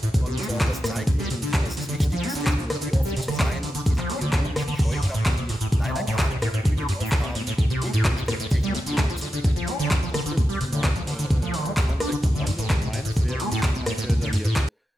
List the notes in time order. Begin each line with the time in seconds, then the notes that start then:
0.03 A2, closed hi-hat, cabasa
0.14 A2, kick, closed hi-hat, cabasa, shaker
0.26 C3, closed hi-hat, cabasa
0.37 A3, snare, open hi-hat, shaker
0.49 A2, closed hi-hat, cabasa
0.60 A2, kick, snare, clap, closed hi-hat, cabasa, shaker
0.73 C3, cabasa
0.84 A2, cross-stick, open hi-hat, shaker
0.96 A2, closed hi-hat, cabasa
1.07 D3, kick, closed hi-hat, cabasa, shaker
1.19 G3, snare, cabasa
1.30 C3, snare, open hi-hat, shaker
1.42 D3, closed hi-hat, cabasa
1.54 A3, kick, snare, clap, closed hi-hat, cabasa, shaker
1.66 F3, closed hi-hat, cabasa
1.77 D3, snare, open hi-hat, shaker
1.89 D3, closed hi-hat, cabasa
2.00 D3, kick, closed hi-hat, cabasa, shaker
2.12 F3, closed hi-hat, cabasa
2.23 D4, open hi-hat, shaker
2.35 D3, snare, closed hi-hat, cabasa
2.46 D3, kick, snare, clap, closed hi-hat, cabasa, shaker
2.58 F3, cabasa, shaker
2.70 D3, cross-stick, snare, open hi-hat
2.81 D3, snare, closed hi-hat, cabasa, shaker
2.93 D3, kick, closed hi-hat, cabasa, shaker
3.05 G3, snare, cabasa
3.16 C3, snare, open hi-hat, shaker
3.28 D3, cross-stick, closed hi-hat, cabasa
3.39 A3, kick, snare, clap, closed hi-hat, cabasa, shaker
3.51 F3, closed hi-hat, cabasa
3.62 D3, snare, open hi-hat, shaker
3.75 D3, closed hi-hat, cabasa
3.86 D3, kick, closed hi-hat, cabasa, shaker
3.98 F3, clap, closed hi-hat, cabasa
4.10 D4, snare, open hi-hat, shaker
4.21 D3, closed hi-hat, cabasa
4.33 D3, kick, snare, clap, closed hi-hat, cabasa, shaker
4.45 F3, cabasa
4.56 D3, cross-stick, open hi-hat, shaker
4.68 D3, open hi-hat, cabasa
4.79 A2, kick, closed hi-hat, crash, cabasa, shaker
4.91 D3, snare, cabasa
5.02 G2, snare, open hi-hat, shaker
5.14 A2, closed hi-hat, cabasa
5.26 E3, kick, snare, clap, closed hi-hat, cabasa, shaker
5.38 C3, closed hi-hat, cabasa
5.49 A2, snare, open hi-hat, shaker
5.61 A2, closed hi-hat, cabasa
5.72 A2, kick, closed hi-hat, cabasa, shaker
5.84 C3, closed hi-hat, cabasa
5.96 A3, open hi-hat, shaker
6.07 A2, closed hi-hat, cabasa
6.18 A2, kick, snare, clap, closed hi-hat, cabasa, shaker
6.31 C3, cabasa
6.42 A2, cross-stick, open hi-hat, shaker
6.54 A2, closed hi-hat, cabasa
6.65 A2, kick, closed hi-hat, cabasa, shaker
6.77 D3, closed hi-hat, cabasa
6.88 G2, open hi-hat, shaker
7.00 A2, closed hi-hat, cabasa
7.12 E3, kick, snare, clap, closed hi-hat, cabasa, shaker
7.24 C3, closed hi-hat, cabasa
7.35 A2, snare, open hi-hat, shaker
7.46 A2, closed hi-hat, cabasa
7.58 A2, kick, closed hi-hat, cabasa, shaker
7.70 C3, closed hi-hat, cabasa
7.81 A3, snare, open hi-hat, shaker
7.93 A2, closed hi-hat, cabasa
8.04 kick, snare, clap, closed hi-hat, cabasa, shaker
8.17 C3, cabasa
8.28 A2, cross-stick, open hi-hat, shaker
8.40 A2, closed hi-hat, cabasa
8.51 D3, kick, closed hi-hat, cabasa, shaker
8.63 G3, snare, cabasa
8.74 C3, snare, open hi-hat, shaker
8.86 D3, closed hi-hat, cabasa
8.98 A3, kick, snare, clap, closed hi-hat, cabasa, shaker
9.10 F3, closed hi-hat, cabasa
9.21 D3, snare, open hi-hat, shaker
9.33 D3, closed hi-hat, cabasa
9.44 D3, kick, closed hi-hat, cabasa, shaker
9.56 F3, closed hi-hat, cabasa
9.67 D4, open hi-hat, shaker
9.79 D3, closed hi-hat, cabasa
9.90 kick, snare, clap, closed hi-hat, cabasa, shaker
10.03 F3, cabasa
10.14 D3, cross-stick, open hi-hat, shaker
10.26 D3, closed hi-hat, cabasa
10.37 D3, kick, closed hi-hat, cabasa, shaker
10.49 G3, closed hi-hat, cabasa
10.61 C3, open hi-hat, shaker
10.72 D3, closed hi-hat, cabasa
10.84 A3, kick, snare, clap, closed hi-hat, cabasa, shaker
10.96 F3, closed hi-hat, cabasa
11.07 D3, snare, open hi-hat, shaker
11.19 D3, closed hi-hat, cabasa
11.30 D3, kick, closed hi-hat, cabasa, shaker
11.42 F3, closed hi-hat, cabasa
11.53 D3, snare, open hi-hat, shaker
11.65 A3, closed hi-hat, cabasa
11.77 D3, kick, snare, clap, closed hi-hat, cabasa, shaker
11.89 D2, cabasa
12.00 D4, cross-stick, open hi-hat, shaker
12.12 D3, closed hi-hat, cabasa
12.23 A2, kick, closed hi-hat, ride, cabasa, shaker
12.35 D3, snare, cabasa
12.46 G2, snare, open hi-hat, ride, shaker
12.59 A2, closed hi-hat, cabasa
12.69 E3, kick, snare, clap, closed hi-hat, ride, cabasa, shaker
12.82 C3, closed hi-hat, cabasa
12.93 A2, snare, open hi-hat, ride, shaker
13.05 A2, closed hi-hat, cabasa
13.16 A2, kick, closed hi-hat, ride, cabasa, shaker
13.28 C3, closed hi-hat, cabasa
13.40 A3, open hi-hat, ride, shaker
13.52 A2, closed hi-hat, cabasa
13.63 A2, kick, snare, clap, closed hi-hat, ride, cabasa, shaker
13.75 C3, cabasa
13.86 A2, cross-stick, open hi-hat, ride, shaker
13.98 A2, closed hi-hat, cabasa
14.10 A2, kick, closed hi-hat, ride, cabasa, shaker
14.21 D3, closed hi-hat, cabasa
14.33 G2, open hi-hat, ride, shaker
14.45 A2, closed hi-hat, cabasa
14.56 E3, kick, snare, clap, closed hi-hat, ride, cabasa, shaker